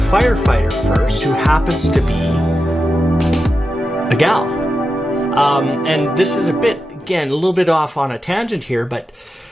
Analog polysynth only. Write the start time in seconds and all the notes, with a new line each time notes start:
Already playing: C#4 E4 G4 A4 E5
0.32 C#4 E4 G4 A4 E5
0.83 C#4 E4 G4 A4 E5
1.20 C#4 E4 G4 A4 G5
1.46 G4
1.58 C#4 E4 G4 A4 E5
1.83 C#4 E4 G4 A4 E5
1.94 B3 D4 G4 D5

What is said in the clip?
firefighter first who happens to be a gal. Um, and this is a bit, again, a little bit off on a tangent here, but,